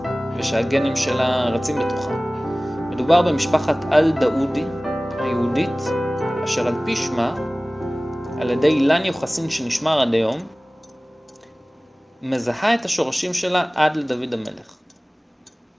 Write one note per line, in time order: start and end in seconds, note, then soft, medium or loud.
0.04 0.39 C1 soft
0.04 0.39 C2 soft
0.04 0.74 E5 medium
0.40 0.71 E3 soft
0.40 0.71 C4 soft
0.40 0.71 G4 soft
0.75 1.06 E3 soft
0.75 1.06 C4 soft
0.75 1.06 G4 soft
0.75 1.00 D5 medium
1.02 1.09 D5 soft
1.08 1.42 C1 soft
1.08 1.42 C2 soft
1.08 1.76 C5 medium
1.43 1.73 E3 soft
1.43 1.74 C4 soft
1.43 1.74 G4 soft
1.77 2.07 E3 soft
1.77 2.07 C4 soft
1.77 2.07 G4 soft
1.77 2.10 B4 medium
2.09 2.43 C1 soft
2.09 2.42 C2 soft
2.09 3.10 A4 medium
2.43 2.73 F3 soft
2.43 2.74 D4 soft
2.43 2.74 G4 soft
2.77 3.07 F3 soft
2.77 3.07 D4 soft
2.77 3.08 G4 soft
3.08 3.44 C1 soft
3.08 3.43 C2 soft
3.08 4.16 B4 medium
3.44 3.77 F3 soft
3.44 3.77 D4 soft
3.44 3.78 G4 soft
3.81 4.13 F3 soft
3.81 4.13 D4 soft
3.81 4.14 G4 soft
4.16 4.50 C1 soft
4.16 4.50 C2 soft
4.16 4.85 E5 medium
4.50 4.81 E3 soft
4.50 4.82 C4 soft
4.50 4.82 G4 soft
4.84 5.15 E3 soft
4.84 5.15 C4 soft
4.84 5.16 G4 soft
4.84 5.10 D5 medium
5.11 5.19 D5 medium
5.18 5.51 C1 soft
5.18 5.51 C2 soft
5.18 5.86 C5 medium
5.52 5.83 E3 soft
5.52 5.83 C4 soft
5.52 5.83 G4 soft
5.86 6.19 E3 soft
5.86 6.19 C4 soft
5.86 6.19 G4 soft
5.86 6.22 B4 medium
6.21 6.58 C1 soft
6.21 6.58 C2 soft
6.21 6.30 A4 medium
6.30 6.38 B4 medium
6.37 7.37 A4 medium
6.59 6.94 F3 soft
6.59 6.94 C4 soft
6.59 6.94 F4 soft
6.97 7.34 F3 soft
6.97 7.34 C4 soft
6.97 7.34 F4 soft
7.36 7.79 C1 soft
7.36 7.78 C2 soft
7.36 8.66 C5 medium
7.80 8.21 F3 soft
7.80 8.22 C4 soft
7.80 8.22 F4 soft
8.26 8.64 F3 soft
8.26 8.54 C4 soft
8.26 8.65 F4 soft
8.31 11.44 C2 soft
8.37 11.50 G2 soft
8.43 11.57 E3 soft
8.49 11.63 G3 soft
8.56 11.69 C4 soft
8.62 11.75 E4 soft
8.67 11.81 C5 soft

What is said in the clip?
ושהגנים שלה רצים בתוכה. מדובר במשפחת אל-דאודי היהודית, אשר על פי שמה, על ידי אילן יוחסין שנשמר עד היום, מזהה את השורשים שלה עד לדוד המלך.